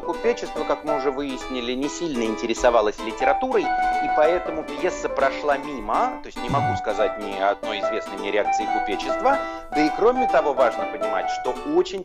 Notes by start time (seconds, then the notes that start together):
0.03 B4
0.13 D4 G4 B4
0.24 D5
0.45 D4 G4 B4
0.56 D4 G4 B4 D5
0.87 D4 G4 D5 E5
1.29 E4 G#4 B4
1.41 E4 G#4 D5
1.82 E4 G#4 B4
2.14 E4 G#4 D5
2.24 E4 G#4 D5
2.56 E4 G#4 D5
2.98 E4 A4 C5
3.09 E4 A4 D5
3.20 G5
3.51 E4 A4 B4
3.63 F#5
3.71 F#5
3.78 E4 F#5
3.83 A4 C5 F#5
3.92 E4 A4 B4 F#5
4.01 F#5
4.08 F#5
4.14 F#5
4.24 E4 A4 C5 E5
4.46 D5
4.54 D5
4.61 D5
4.68 D4 F#4 A4 D5
4.77 D4 F#4 B4 D5
4.84 D5
4.91 D5
4.99 D5
5.09 C5
5.20 D4 F#4 B4
5.32 D5
5.51 D4 F#4 A4
5.63 D4 F#4 C5
5.94 D4 F#4 C5
6.36 D4 G4 B4
6.48 D4 G4 B4
6.58 F#5
6.89 D4 G4 D5
6.99 E5
7.21 D4 G4 A4
7.31 D4 G4 B4
7.63 D4 G4 B4 D5
7.83 E5
8.06 E4 G4 B4
8.17 E4 G4 A4
8.45 G5
8.60 E4 G4 B4
8.68 F#5
8.92 E4 G4 B4
9.02 E4 G4 B4
9.09 E5
9.31 E4 G4 B4 E5
9.72 E4 G4 C5 F#5
9.86 E4 G4 C5
10.15 G5
10.29 E4 G4 D5
10.57 E4 G4 E5
10.61 C5
10.72 E4 G4 B4
10.79 D5
11.01 E4 G4 A4 E5
11.22 F#5
11.45 F#4 A4 D5
11.55 F#4 A4 D5